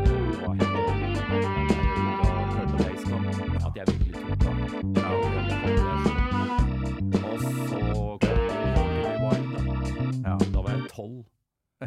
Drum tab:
HH |x-x-x-x-x-x-x-x-|x-x-x-x-x-x-x-x-|x-x-x-x-x-x-x-o-|x-x-x-x-x-x-x-x-|
SD |----o-------o---|---oo-------o---|----o----o--o---|----o-------o---|
BD |o------------o--|o------------o--|o---------o--o--|o------------o--|

HH |x-x-x-x-x-x-x-x-|
SD |----o-------o---|
BD |o------------o--|